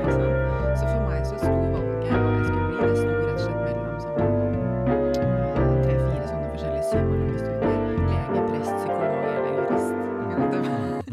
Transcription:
0.04 upright bass C2, upright piano D4 E4 G4, soft synth lead C5
0.08 upright piano A#4
0.59 upright bass C2, soft synth lead D5
0.74 soft synth lead E5
1.09 soft synth lead E5
1.41 upright bass F1, upright piano C4 E4 G4
1.46 upright piano A4
1.77 upright bass A1, soft synth lead B4
2.10 upright bass G#1, upright piano B3 D#4 F#4
2.14 upright piano A#4
2.46 upright bass F#1
2.79 upright bass G1, upright piano A#3 D4 F4, soft synth lead A#4
2.83 upright piano A#4
3.36 upright bass A1, soft synth lead C5
3.51 soft synth lead D5
3.84 soft synth lead D5
4.16 upright bass G1, upright piano A#3 E4 F4
4.21 upright piano B3 A4
4.53 upright bass B1, soft synth lead C#5
4.86 upright bass C#2, upright piano B3 D#4 F4
4.91 upright piano G#4
5.22 upright bass B1
5.55 upright bass C2, upright piano A#3 D4 E4, soft synth lead C5
5.60 upright piano G4
6.12 upright bass D2, soft synth lead D5
6.26 soft synth lead E5
6.61 soft synth lead E5
6.92 upright bass F1, upright piano A3 C4 E4
6.97 upright piano G4
7.28 upright bass A1, soft synth lead C5
7.62 upright bass G1, upright piano A#3 D4 E4
7.66 upright piano A4
7.97 upright bass F1
8.29 upright piano G2 A#3
8.33 upright piano D4 F4
8.38 upright piano A4
8.67 upright piano D5 G5
8.89 upright piano C5 F5
9.01 upright piano A#4 E5
9.23 upright piano A4 D5
9.36 upright piano G4 C5
9.58 upright piano F4 A#4
9.68 upright piano G2 B3 D4 E4 F4
9.73 upright piano A4
10.37 upright piano C#3 B3 D#4 F4
10.42 upright piano G#4

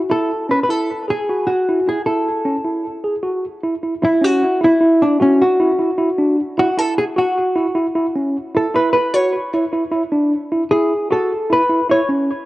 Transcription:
Already playing: hollow-body jazz guitar F#4
0.10 tine electric piano E4, hollow-body jazz guitar A4
0.49 tine electric piano C#4, hollow-body jazz guitar B4
0.63 hollow-body jazz guitar B4
0.69 tine electric piano E4, hollow-body jazz guitar A4
1.08 tine electric piano G#4, hollow-body jazz guitar G#4
1.29 tine electric piano F#4
1.47 hollow-body jazz guitar F#4
1.69 tine electric piano E4
1.88 tine electric piano E4, hollow-body jazz guitar G#4
2.06 tine electric piano E4, hollow-body jazz guitar A4
2.45 tine electric piano C#4
2.64 tine electric piano E4
3.04 tine electric piano G#4
3.23 tine electric piano F#4
3.64 tine electric piano E4
3.83 tine electric piano E4
4.02 tine electric piano E4, hollow-body jazz guitar E4
4.21 tine electric piano C#4, hollow-body jazz guitar F#4
4.61 tine electric piano E4, hollow-body jazz guitar E4
4.81 tine electric piano E4
5.02 hollow-body jazz guitar D4
5.20 hollow-body jazz guitar C#4, tine electric piano F#4
5.42 hollow-body jazz guitar F#4
5.60 tine electric piano E4
5.79 tine electric piano E4
5.98 tine electric piano E4
6.18 tine electric piano D4
6.58 tine electric piano E4, hollow-body jazz guitar F#4
6.78 tine electric piano E4, hollow-body jazz guitar A4
6.98 hollow-body jazz guitar G#4
7.16 tine electric piano F#4, hollow-body jazz guitar F#4
7.56 tine electric piano E4
7.75 tine electric piano E4
7.95 tine electric piano E4
8.16 tine electric piano C#4
8.55 tine electric piano E4, hollow-body jazz guitar A4
8.75 tine electric piano E4, hollow-body jazz guitar B4
8.93 hollow-body jazz guitar B4
9.14 tine electric piano F#4, hollow-body jazz guitar C#5
9.54 tine electric piano E4
9.73 tine electric piano E4
9.91 tine electric piano E4
10.12 tine electric piano D4
10.52 tine electric piano E4
10.71 tine electric piano E4, hollow-body jazz guitar G#4
11.11 tine electric piano F#4, hollow-body jazz guitar A4
11.50 tine electric piano E4, hollow-body jazz guitar B4
11.69 tine electric piano E4
11.89 tine electric piano E4, hollow-body jazz guitar C#5
12.09 tine electric piano C#4

